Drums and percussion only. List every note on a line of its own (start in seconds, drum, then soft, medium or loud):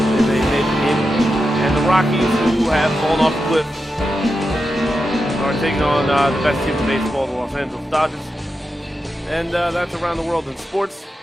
0.18 snare loud
0.18 open hi-hat medium
0.42 kick loud
0.42 crash loud
1.19 snare loud
1.19 open hi-hat medium
1.69 kick loud
1.69 open hi-hat medium
2.20 snare medium
2.32 snare medium
2.45 snare loud
2.58 snare loud
2.71 kick loud
2.71 crash loud
2.83 snare soft
2.96 open hi-hat medium
3.21 snare loud
3.21 open hi-hat medium
3.48 open hi-hat medium
3.72 open hi-hat medium
3.98 kick loud
3.98 open hi-hat medium
4.23 snare loud
4.23 open hi-hat medium
4.50 kick loud
4.50 open hi-hat medium
4.75 snare medium
4.87 snare medium
5.13 snare medium
5.26 high tom medium
5.52 high tom medium
5.66 mid tom medium
5.79 kick loud
5.92 mid tom medium
6.04 mid tom medium
6.29 mid tom medium
6.43 floor tom medium
6.54 floor tom loud
6.66 floor tom medium
6.78 kick loud
6.78 crash medium